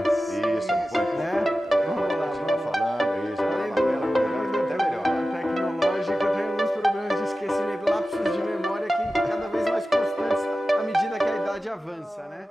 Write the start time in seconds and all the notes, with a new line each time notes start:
0.05 E4 F4 D5
0.43 D5
0.69 F5
0.95 E4 F4 C5 F5
1.33 E4 F4 D5
1.46 E5
1.72 D4 G4 B4 D5
1.97 D4 G4 B4
2.10 D4 G4 B4 D5
2.49 D5
2.74 G5
3.00 D4 G4 B4 D5
3.38 D4 G4 B4
3.77 C4 E4 B4 C5
4.02 C4 E4 A4
4.15 C4 E4 B4 C5
4.54 C5
4.79 G5
5.05 C4 E4 B4 G5
5.43 C4 E4 B4
5.56 E5
5.82 D4 G4 B4 D5
6.07 D4 G4 B4
6.20 D4 G4 B4 D5
6.59 D5
6.85 G5
7.10 D4 G4 B4 D5
7.48 D4 G4 B4
7.87 E4 F4 D5
8.12 E4 F4 D5
8.25 E4 F4 C5 D5
8.64 D5
8.90 F5
9.15 E4 F4 D5 F5
9.53 E4 F4 D5
9.67 E5
9.92 D4 G4 B4 D5
10.18 D4 G4 B4
10.30 D4 G4 B4 D5
10.69 D5
10.95 G5
11.20 D4 G4 B4 D5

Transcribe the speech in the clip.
Isso, sim, põe, sim, né? Pode, vamos pode lá, continuar vamos falando. Lá. Isso, agora além do, lapela no lugar fica até melhor. tecnológico, tem alguns problemas de esquecimento, lapsos de memória que cada vez mais constantes à medida que a idade avança, né?